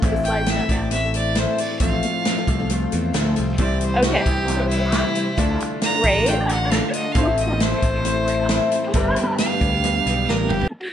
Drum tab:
HH |x-x-x-x-x-x-x-x-|x-x-x-x-x-x-x-x-|x-x-x-x-x-x-x-x-|x-x-x-x-x-x-x-x-|
SD |----o-------o---|----o-------o---|----o-------o---|----o-------o---|
T2 |----------------|----------------|----------------|----------------|
FT |----------------|----------------|----------------|----------------|
BD |o-----o---------|o-----o---------|o-----o---------|o-----o---------|

HH |x-x-x-x-x-x-x-x-|x-x-x-x-x-x-----|
SD |----o-------o---|----o-------o---|
T2 |----------------|--------------o-|
FT |----------------|---------------o|
BD |o-----o---------|o-----o---------|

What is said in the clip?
The slides don't match. okay. Great. right here for you. Thank you.